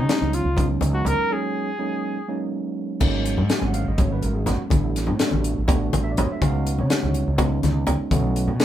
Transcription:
Already playing: D#4
0.09 F#3 G#3 B3 C#4 D#4, snare, closed hi-hat
0.21 C#2, high conga
0.33 F4, closed hi-hat
0.45 C#2
0.57 F#3 G#3 B3 C#4 D#4, kick, closed hi-hat, low conga
0.81 C#2, closed hi-hat, high conga
0.94 F#4
1.05 C#2 A#4, closed hi-hat, low conga
1.30 F#3 G#3 A#3 C#4 D#4 G#4
1.78 F#3 G#3 A#3 C#4 D#4
2.28 F#3 G#3 A#3 C#4 D#4
3.00 G#1 F#3 G#3 A#3 C#4 D#4, kick, crash, high conga
3.26 closed hi-hat
3.38 G#2, low conga
3.49 F#3 G#3 A#3 C#4 F#4, snare, closed hi-hat
3.59 G#1 G#5, high conga
3.67 F#5
3.74 F5, closed hi-hat
3.87 G#1 D#5
3.98 F#3 G#3 A#3 C#4 F#4 C#5, kick, closed hi-hat, low conga
4.12 B4
4.22 G#1 A#4, closed hi-hat
4.34 G#4
4.46 G#1 F#4, snare, closed hi-hat, low conga
4.70 A1 G3 A3 B3 D4 E4, kick, closed hi-hat, high conga
4.83 low conga
4.96 snare, closed hi-hat
5.07 A2, low conga
5.19 G3 A3 B3 D4 F#4, snare, closed hi-hat
5.31 A1, high conga
5.44 closed hi-hat
5.58 A1
5.68 G3 A3 B3 D4 F#4, kick, closed hi-hat, low conga
5.93 A1, closed hi-hat, high conga
6.04 E5
6.12 D5
6.17 A1 C#5, closed hi-hat, low conga
6.32 E5
6.42 C#2 G#3 B3 C#4 D#4 F#4 F5, kick, closed hi-hat, high conga
6.67 closed hi-hat
6.78 C#3 C#5, low conga
6.90 G#3 B3 C#4 D#4 F#4, snare, closed hi-hat
7.03 C#2, high conga
7.14 closed hi-hat
7.28 C#2
7.38 G#3 B3 C#4 D#4 F4, kick, closed hi-hat, low conga
7.63 C#2, snare, closed hi-hat, high conga
7.87 C#2, closed hi-hat, low conga
8.11 B1 A3 B3 C#4 E4 F#4, kick, closed hi-hat, high conga, low conga
8.36 closed hi-hat
8.48 B2, low conga
8.60 A3 B3 C#4 E4 G#4, snare, closed hi-hat

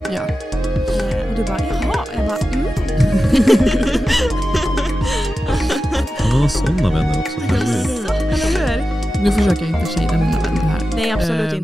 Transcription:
Already playing: D#4 G#4 D#5 F#5 G#5
0.05 D#4, cross-stick, closed hi-hat
0.17 D#5, closed hi-hat
0.29 A#4, kick, percussion blips
0.40 A#4, closed hi-hat
0.52 F1 D#4 F4 G#4 C5, closed hi-hat
0.64 D#4, closed hi-hat
0.76 D#4, kick
0.88 F1 D#4, closed hi-hat, high tom
1.00 D#4, cross-stick, closed hi-hat
1.11 D#5, kick, closed hi-hat, percussion blips
1.23 A#4 F5
1.35 D#4
1.47 D#5, closed hi-hat
1.59 D#4, kick, closed hi-hat
1.70 F1 D#4, high tom
1.82 A#1 D#5, closed hi-hat, percussion blips
1.94 A#4, kick, cross-stick, closed hi-hat
2.06 A#4, closed hi-hat
2.18 C2 D#4 D#5
2.29 D#4, closed hi-hat, shaker
2.32 shaker
2.35 shaker
2.38 F1 D#4 F5, kick, closed hi-hat, shaker
2.53 D#4, closed hi-hat, percussion blips
2.65 D#4 D#5
2.77 F1 D#5, kick, closed hi-hat, high tom, shaker
2.88 A#4, closed hi-hat
3.00 D#4, closed hi-hat, percussion blips
3.12 C#5 D#5
3.24 D#4, kick
3.36 D#4 C#5, closed hi-hat
3.48 D#5, closed hi-hat, high tom, percussion blips, shaker
3.59 F1 D#4 D#5, kick
3.71 D#5, closed hi-hat, percussion blips
3.83 D#4, cross-stick, closed hi-hat
3.89 closed hi-hat
3.95 G#4
4.07 F1 D#4, kick, percussion blips
4.18 C2 D#4, closed hi-hat
4.30 F#1 D#4 F#4 A#4 C6, closed hi-hat
4.42 D#5, closed hi-hat
4.54 D#4, kick
4.66 F#1 D#4, closed hi-hat, high tom
4.77 D#5, cross-stick, closed hi-hat
4.89 D#4, closed hi-hat, percussion blips
5.01 D#4 A#5, kick
5.13 D#5
5.25 A#4, closed hi-hat
5.37 A#4, kick, closed hi-hat
5.42 kick
5.48 F#1 D#4 G#5, kick, high tom
5.54 kick
5.60 A#1 D#4, closed hi-hat, percussion blips
5.72 D#4, cross-stick, closed hi-hat
5.84 D#4, kick, closed hi-hat
5.96 C#2 D#4 A#5
6.07 D#5, closed hi-hat, shaker
6.19 F#1 D#4, kick, closed hi-hat
6.31 D#4, closed hi-hat, percussion blips
6.43 D#5
6.55 F#1 D#4, closed hi-hat, high tom, shaker
6.66 D#4, kick, cross-stick, closed hi-hat
6.78 D#5, closed hi-hat, percussion blips
6.90 A#4 F#5
7.02 A#4, kick
7.14 D#4, closed hi-hat
7.25 D#4, closed hi-hat, percussion blips, shaker
7.37 D#4
7.49 F#2 D#4, kick, closed hi-hat, percussion blips
7.61 D#4, cross-stick, closed hi-hat
7.73 D#5, closed hi-hat
7.85 D#4, kick, percussion blips
7.96 D#4, closed hi-hat
8.08 G#1 G#3 C5 D#5, closed hi-hat
8.20 D#4, closed hi-hat
8.32 D#4, kick
8.44 G#1 D#5, closed hi-hat, high tom
8.55 A#4, cross-stick, closed hi-hat
8.67 A#4, kick, closed hi-hat, percussion blips
8.79 D#4 F#5
8.91 D#4
9.03 D#4, closed hi-hat
9.14 D#4, kick, closed hi-hat
9.26 G#1 D#4, high tom
9.29 high tom
9.32 high tom
9.35 C2 D#5, closed hi-hat, high tom
9.38 high tom, percussion blips
9.41 high tom
9.44 high tom
9.47 D#4, kick, closed hi-hat, high tom
9.56 closed hi-hat
9.62 D#4
9.74 D#2 D#5 F5
9.85 D#4, closed hi-hat, shaker
9.97 G#1 D#4 F#5, closed hi-hat
10.09 D#5, closed hi-hat, percussion blips
10.21 A#4 G#5
10.33 G#1 A#4, closed hi-hat, high tom, shaker
10.37 closed hi-hat, high tom
10.40 cross-stick, closed hi-hat, high tom
10.44 D#4, closed hi-hat, high tom
10.48 high tom
10.52 D#4, closed hi-hat, high tom, percussion blips
10.68 D#4 F#5
10.80 D#4, closed hi-hat
10.92 D#4 F5, closed hi-hat
11.03 D#5, percussion blips, shaker
11.15 G#1 D#4 D#5

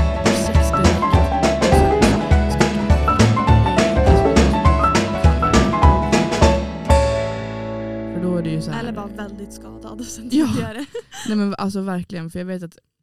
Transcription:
Already playing: E2 A2 E3 G3 C#4 E4 C#5 A5
0.14 F#2 G3 C#4 E4 C#5 E5 A5
0.24 G2 E3 G3 C#4 E4 C#5 E5 A5, snare
0.44 E2 G3 C#4 E4 C#5 E5 A5
0.54 A1 A2 E3 G3 C#4 E4 C#5 E5 A5, kick, open hi-hat
0.73 C#2 G3 C#4 E4 C#5 E5 A5 E6
0.83 E2 E3 G3 C#4 E4 C#5 E5 B5, snare, open hi-hat
1.02 G3 C#4 E4 C#5 E5 A5 C6, muted upright bass stroke
1.13 E2 A2 E3 G3 C#4 E4 C#5 E5 G5 A5, kick, open hi-hat
1.32 G3 C#4 E4 C#5 E5 G5 A5, muted upright bass stroke
1.42 C#2 E3 G3 C#4 E4 C#5 E5 A5, snare
1.61 D2 G3 C#4 E4 C5 C#5 E5 A5, snare
1.72 E1 E2 B2 E3 G#3 D4 E4 G4 B4 E5 G#5, kick, open hi-hat
1.90 G#3 D4 E4 G#4 B4 E5 G#5, muted upright bass stroke
2.01 G#1 E3 G#3 D4 B4 E5 G#5, snare, open hi-hat
2.05 E4
2.20 E3 G#3 D4 E4 B4 E5 G#5, muted upright bass stroke
2.30 B1 E2 B2 E3 G#3 D4 E4 B4 E5 F#5, kick, open hi-hat
2.49 C#2 E3 G#3 D4 E4 B4 E5 G#5
2.60 D2 E3 G#3 D4 E4 B4 E5 G#5, snare, open hi-hat
2.79 B1 E3 G#3 D4 E4 B4 E5 B5
2.89 D2 D3 A3 C4 F#4 D5 F#5 A5, kick, open hi-hat
3.08 F#2 A3 C4 F#4 D5 F#5 B5 E6
3.19 A2 D3 A3 C4 F#4 D5 F#5 A5, snare
3.36 A3 C4 F#4 D5 F#5 B5 C6, muted upright bass stroke
3.47 A2 D3 A3 C4 F#4 D5 F#5 A5, kick, open hi-hat
3.66 A3 C4 F#4 D5 F#5 A5, muted upright bass stroke
3.77 F#2 D3 A3 C4 F#4 D5 E5 F#5, snare
3.95 F#2 A3 C4 F#4 C5 D5 F#5 A5, kick
4.06 A1 A2 E3 G3 C#4 E4 G4 C#5 E5 A5, kick, open hi-hat
4.24 G3 C#4 E4 A4 C#5 E5 A5, muted upright bass stroke
4.35 C#2 E3 G3 C#4 E4 C#5 E5 A5, snare
4.53 G3 C#4 E4 C#5 E5 A5
4.65 E2 A2 E3 G3 C#4 E4 C#5 E5 F#5 C6, kick, open hi-hat
4.79 D#6
4.83 F#2 G3 C#4 E4 C#5 E5 A5 E6
4.94 G2 E3 G3 C#4 E4 C#5 E5 B5, snare, open hi-hat
5.13 E2 G3 C#4 E4 C#5 E5 F#5
5.23 E1 E2 B2 E3 G#3 D4 E4 B4 E5 G#5, kick, open hi-hat
5.42 G#1 E3 G#3 D4 E4 B4 E5 F#5 E6
5.53 B1 E3 G#3 D4 E4 B4 E5 F#5 D6, snare
5.71 E3 G#3 D4 E4 B4 E5 G#5 C6, muted upright bass stroke
5.82 B1 E2 B2 E3 G#3 D4 E4 B4 E5 G#5 B5, kick, open hi-hat
6.02 E3 G#3 D4 E4 B4 E5 F#5, muted upright bass stroke
6.11 G#1 E3 G#3 D4 E4 B4 E5 G#5, snare, open hi-hat
6.31 G#1 E3 G#3 D4 E4 B4 E5 G#5, snare
6.37 A2 C#5
6.41 A1 E3 C#5 E5 A5, kick, snare
6.47 G3 C#4
6.54 E4
6.85 A2 C#5
6.89 A1 E3 C#5 E5 A5, kick, crash
6.95 G3 C#4
7.02 E4

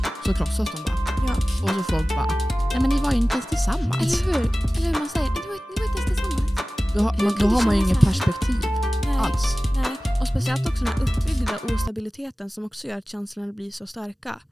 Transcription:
Already playing: C5
0.05 D5, clap, closed hi-hat
0.15 closed hi-hat
0.25 C2 E5, kick, closed hi-hat
0.36 closed hi-hat
0.46 closed hi-hat
0.66 D5, closed hi-hat
0.76 closed hi-hat
0.87 C2 C5, kick, closed hi-hat
0.97 closed hi-hat
1.07 C5, clap, closed hi-hat
1.17 C2, kick, closed hi-hat
1.27 D5, closed hi-hat
1.34 C2, kick, closed hi-hat
1.41 closed hi-hat
1.48 open hi-hat
1.58 G2, closed hi-hat
1.68 C5, clap, closed hi-hat
1.79 closed hi-hat
1.89 C2 B4, kick, closed hi-hat
1.99 closed hi-hat
2.09 A4, closed hi-hat
2.30 G4, closed hi-hat
2.40 closed hi-hat
2.50 F1 F4, kick, closed hi-hat
2.60 closed hi-hat
2.70 C2 C5, closed hi-hat
2.81 F1, kick, closed hi-hat
2.90 D5, closed hi-hat
2.98 closed hi-hat
3.04 closed hi-hat
3.11 F1, kick, closed hi-hat
3.21 closed hi-hat
3.32 E5, clap, closed hi-hat
3.42 closed hi-hat
3.52 F1 F5, kick, closed hi-hat
3.62 closed hi-hat
3.72 closed hi-hat
3.83 C3
3.93 E5, closed hi-hat
4.03 closed hi-hat
4.13 D2 D5, kick, closed hi-hat
4.23 closed hi-hat
4.34 D5, clap, closed hi-hat
4.44 D2, kick, closed hi-hat
4.54 E5, closed hi-hat
4.61 D2, kick, closed hi-hat
4.68 closed hi-hat
4.74 kick, open hi-hat
4.85 closed hi-hat
4.95 D5, clap, closed hi-hat
5.05 closed hi-hat
5.15 D2 C5, kick, closed hi-hat
5.25 closed hi-hat
5.36 D5
5.76 C2 C5, kick, closed hi-hat
5.87 closed hi-hat
5.97 B4, closed hi-hat
6.07 C2, kick, closed hi-hat
6.17 C5, closed hi-hat
6.24 closed hi-hat
6.31 closed hi-hat
6.38 C2, kick, closed hi-hat
6.48 closed hi-hat
6.58 D5, clap, closed hi-hat
6.68 closed hi-hat
6.78 C2 E5, kick, closed hi-hat
6.89 closed hi-hat
6.99 closed hi-hat
7.19 D5, closed hi-hat
7.30 closed hi-hat
7.40 C2 C5, kick, closed hi-hat
7.50 closed hi-hat
7.60 C5, clap, closed hi-hat
7.70 C2, kick, closed hi-hat
7.80 D5, closed hi-hat
7.87 C2, kick, closed hi-hat
7.94 closed hi-hat
8.01 open hi-hat
8.11 G2, closed hi-hat
8.21 C5, clap, closed hi-hat
8.32 closed hi-hat
8.42 C2 B4, kick, closed hi-hat
8.52 closed hi-hat
8.62 A4, closed hi-hat
8.83 G4, closed hi-hat
8.93 closed hi-hat
9.03 F1 F4, kick, closed hi-hat
9.13 closed hi-hat
9.23 C2 C5, closed hi-hat
9.34 F1, kick, closed hi-hat
9.44 D5, closed hi-hat
9.51 closed hi-hat
9.57 closed hi-hat
9.64 F1, kick, closed hi-hat
9.74 closed hi-hat
9.85 E5, clap, closed hi-hat
9.95 closed hi-hat
10.05 F1 F5, kick, closed hi-hat
10.15 closed hi-hat
10.25 closed hi-hat
10.36 C3
10.46 E5, closed hi-hat
10.56 closed hi-hat
10.66 D2 D5, kick, closed hi-hat
10.76 closed hi-hat
10.87 D5, clap, closed hi-hat
10.97 D2, kick, closed hi-hat
11.07 E5, closed hi-hat
11.14 D2, kick, closed hi-hat
11.21 closed hi-hat
11.28 kick, open hi-hat
11.38 closed hi-hat
11.48 D5, clap, closed hi-hat
11.58 closed hi-hat
11.68 D2 C5, kick, closed hi-hat
11.79 closed hi-hat

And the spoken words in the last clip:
så krossas de bara. Ja. Och så folk bara, nej men ni var ju inte ens tillsammans. Eller hur? Eller hur man säger, ni var, ni var inte ens tillsammans. Då, har- man, då har man ju inget perspektiv Nej, alls. nej. Och speciellt också den här uppbyggda ostabiliteten som också gör att känslorna blir så starka.